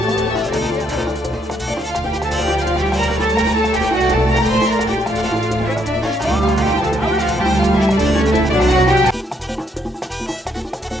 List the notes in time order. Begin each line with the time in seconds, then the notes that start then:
Already playing: A1 A2 A3 G4 A4 C#5 A5
0.29 E5
0.48 D2 D3 A3 F4 A4 D5
1.08 D3
1.28 F3
1.48 G3
1.67 D2 D4 D5 F5
1.86 F4 F5
2.05 G4 G5
2.24 F3 A4 F5 A5
2.43 G4 G5
2.53 D5
2.62 F4 F5
2.80 G3 G4 C#5 G5
2.99 A#4 A#5
3.17 A4 A5
3.36 A3 A#4 A#5
3.55 A4 A5
3.74 G4 G5
3.93 C2 F#4 D5 F#5
4.12 A4 A5
4.31 A#4 A#5
4.50 A#1 C5 D5 C6
4.69 A#4 A#5
4.88 G4 G5
5.07 A1 A3 F4 D5 F5
5.66 E4 C#5 E5
5.85 D4 D5 E5
6.04 C#4 C#5 F5
6.24 D2 G3 D4 D5 F5
6.42 F4 F5
6.62 G4 F5 G5
6.80 D2 F3 A4 F5 A5
7.01 G4 F5 G5
7.20 F4 F5
7.38 D2 G3 G4 G5 A5
7.58 F4 F5 A5
7.77 E4 E5 A5
7.95 D2 A3 D4 D5 A5
8.14 C#4 C#5 A5
8.33 E4 E5 A5
8.51 C2 F#3 D4 D5 F#5
8.69 F#4 F#5
8.88 G4 G5